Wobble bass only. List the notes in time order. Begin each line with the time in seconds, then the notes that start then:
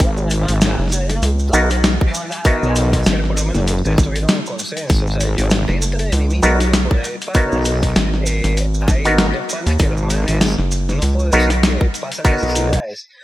0.00 G#1
0.48 G#1
2.62 B1
3.54 F#1
3.85 G#1
4.90 G#1
5.38 G#1
7.52 B1
9.80 G#1
10.28 G#1
12.42 B1